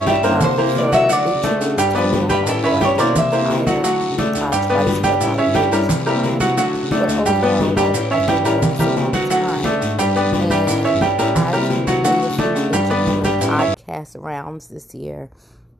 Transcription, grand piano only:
0.07 G3 G4 G5
0.24 A#3 A#4 C5
0.58 A#3 A#4 C5
0.92 F#3 F#4 F#5
1.09 F#3 F#4 F#5
1.44 A3 A4 D5
1.78 G3 G4 G5
1.95 B3 B4 D5
2.29 G3 G4 G5
2.63 C#4 C#5 E5
2.81 G3 G4 G5
2.98 A#3 A#4 C5
3.32 A#3 A#4 C5
3.66 F#3 F#4 F#5
3.84 F#3 F#4 F#5
4.18 A3 A4 D5
4.52 G3 G4 G5
4.70 B3 B4 D5
5.03 G3 G4 G5
5.38 C#4 C#5 E5
5.55 G3 G4 G5
5.72 G3 G4 A#4
6.06 G3 G4 A#4
6.40 F#3 F#4 F#5
6.57 F#3 F#4 F#5
6.92 A3 A4 D5
7.26 G3 G4 G5
7.42 B3 B4 D5
7.77 G3 G4 G5
8.11 C#4 C#5 E5
8.28 G3 G4 G5
8.45 G3 G4 A#4
8.79 G3 G4 A#4
9.13 F#3 F#4 F#5
9.30 F#3 F#4 F#5
9.65 A3 A4 D5
9.98 G3 G4 G5
10.16 B3 B4 D5
10.50 G3 G4 G5
10.85 C#4 C#5 E5
11.01 G3 G4 G5
11.18 G3 G4 A#4
11.53 G3 G4 A#4
11.87 F#3 F#4 F#5
12.04 F#3 F#4 F#5
12.39 A3 A4 D5
12.73 G3 G4 G5
12.90 B3 B4 D5
13.24 G3 G4 G5
13.58 C#4 C#5 E5

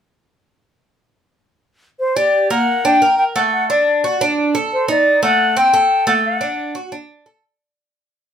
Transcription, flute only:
1.99 C5
2.16 D5
2.51 F#5
2.85 G5
3.18 G5
3.36 F#5
3.53 F#5
3.70 D5
4.73 C5
4.90 D5
5.23 F#5
5.57 G5
6.08 F#5
6.25 F#5

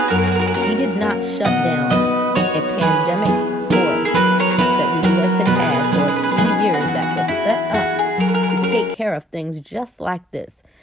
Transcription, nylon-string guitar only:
0.10 F#2
0.56 A#3 C#4 F#4
1.01 A#3 C#4 F#4
1.46 B2
1.92 B3 D#4 F#4
2.36 B3 D#4 F#4
2.80 E3
3.27 B3 E4 G#4
3.71 B3 E4 G#4
4.16 F#3
4.59 B3 E4 F#4
5.03 F#3
5.47 B2
5.93 B3 C#4 D#4
6.39 B3 C#4 D#4
6.85 E3
7.29 E4 F#4 G#4
7.73 E4 F#4 G#4
8.18 F#3
8.62 C#4 F#4 A#4

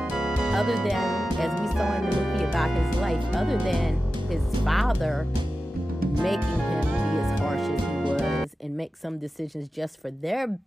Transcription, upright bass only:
0.09 C#2
0.49 G#2
0.90 F2
1.30 D#2
1.71 D2
2.11 C#2
2.51 B1
2.92 A#1
3.32 G#1
3.73 F1
4.14 F#1
4.53 G#1
4.94 C2
5.34 D#2
5.74 F2
5.89 D#2
6.01 C2
6.14 A2
6.55 A#2
6.96 G#2
7.37 F#2
7.77 F2
8.19 D#2

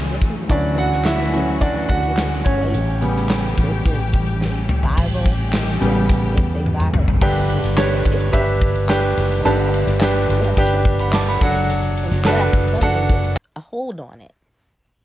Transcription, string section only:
Already playing: E3 A3 C#4
0.50 D3 F#3 C#4 F#4
2.73 E3 G3 G4
4.98 E3 G3 A3 C#4 G4

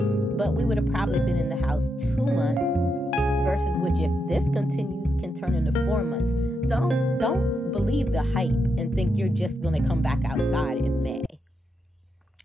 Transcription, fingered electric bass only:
Already playing: G#2
0.30 muted fingered electric bass stroke
0.45 D#2
0.59 B1
0.89 A1
1.17 A#1
1.60 C2
2.03 A#1
2.18 A#2
2.61 muted fingered electric bass stroke
2.75 F2
3.18 C2
3.47 C#2
3.90 D#2
4.32 C#2
4.46 C#3
4.91 muted fingered electric bass stroke
5.05 C#2
5.47 C2
6.20 A#1
6.63 C2
6.77 C3
7.21 muted fingered electric bass stroke
7.35 C2
7.78 G1
8.07 G#1
8.50 A#1
8.92 G#1
9.07 G#2
9.50 muted fingered electric bass stroke
9.64 D#2
9.78 A#1
10.37 A#1
10.80 C2

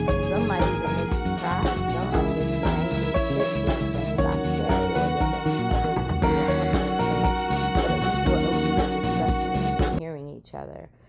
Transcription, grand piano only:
0.08 C#5
0.59 A#4
0.85 A#4
2.13 G#4
2.63 A#4
3.14 C#5
3.40 C#5
4.18 C#5
4.69 A#4
4.95 B4
5.21 A#4
6.23 A#4
6.48 C#5
6.99 A#4
7.24 A#4

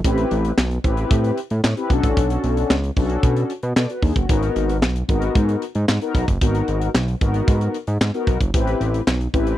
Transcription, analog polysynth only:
0.04 C4 E4 G4 B4
0.84 C4 E4 G4 B4
1.77 C4 E4 G4 B4
1.90 C#4 D4 F#4 A4
2.97 C#4 D4 F#4 A4
3.76 A4 D5
3.90 F#4 B4
4.03 D4 G#4
4.16 C#4 F#4
4.29 B3 D#4 F#4 A#4
5.08 B3 D#4 F#4 A#4
6.01 B3 D#4 F#4 A#4
6.41 B3 D#4 F#4 A#4
7.21 B3 D#4 F#4 A#4
8.14 B3 D#4 F#4 A#4
8.53 C4 E4 G4 B4
9.33 C4 E4 G4 B4

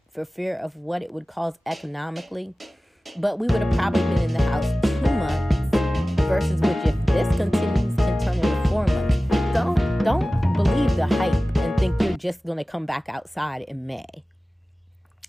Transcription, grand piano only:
3.50 A#2 A#3 G#4 C#5
3.93 A#3 G#4 C#5
4.38 A#3 G#4 C#5
4.61 D#5
4.83 C#5
5.04 D#4 G#4 F5
5.73 D#4 G#4 C5
6.17 D#4 G#4 A#4
6.62 D#4 G#4 F5
7.08 A#2 A#3 G#4 C#5
7.53 A#3 G#4 D#5
7.98 A#3 G#4 D#5
8.42 A#3 G#4 C5
8.87 A#3 F4 D#5
9.30 A#3 F4 G#4
9.75 A#3 F4 D#5
10.22 G#5
10.45 A#5
10.67 A#2 A#3 G#4 C#5
11.12 A#3 G#4 C#5
11.56 A#3 G#4 C#5
11.78 A#4
12.01 F5

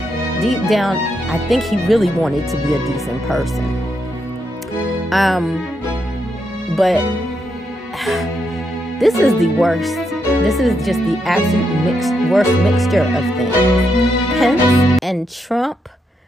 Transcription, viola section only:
Already playing: F#3 B3
0.11 D#3 D#4
0.39 F#3 B3
0.65 D#3 D#4
0.92 F#3 B3
1.20 E3 B3
1.48 G#3
1.76 E3 A#3
2.06 F#3 C#4
2.37 D#3 B3
2.66 F#3 D#4
2.95 D#3 B3
3.24 F#3 D#4
3.54 D#3 B3
3.84 F#3 D#4
4.13 D#3 B3
4.41 F#3 D#4
4.70 E4 G#4
5.82 E4 G#4
6.93 F#4 A4
8.05 G#4
9.15 F#4 A4
10.24 F#4 A4
11.35 G#4
12.44 F#4 A4
13.52 F#4 B4
14.59 F#4 B4

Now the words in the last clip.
deep down, I think he really wanted to be a decent person. Um, but this is the worst. This is just the absolute mixed worst mixture of things. Pence and Trump